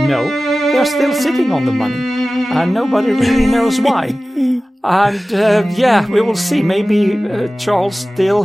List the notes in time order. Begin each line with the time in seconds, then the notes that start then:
0.05 D4
1.18 B3
1.38 C4
1.80 B3
2.68 C4
5.39 F3
5.84 G#3
6.08 G3
6.30 F3
6.56 G3
6.81 G#3
7.32 B2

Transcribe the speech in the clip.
know, they are still sitting on the money, and nobody really knows why. And uh, yeah, we will see. Maybe uh, Charles still